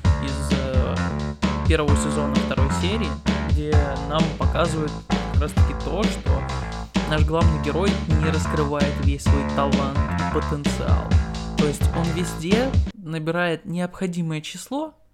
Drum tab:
HH |o-o-o-o-o-o-o-o-|o-o-o-o-o-o-o-o-|o-o-o-o-o-o-o-o-|o-o-o-o-o-o-o-o-|
SD |----o-------o---|----o--o----o---|----o-------o--o|----o-------o---|
BD |o-----o-------o-|o-----o-------o-|o-----o-------o-|o-----o-------o-|

HH |o-o-o-o-o-o-o-o-|o-o-o-o-o-o-o-o-|o-o-o-o-o-o-o-o-|
SD |----o--o----o---|----o-------o---|----o--o----o--o|
BD |o-----o-------o-|o-----o-------o-|o-----o-------o-|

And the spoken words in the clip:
из э, первого сезона второй серии, где нам показывают как раз-таки то, что наш главный герой не раскрывает весь свой талант и потенциал. То есть он везде набирает необходимое число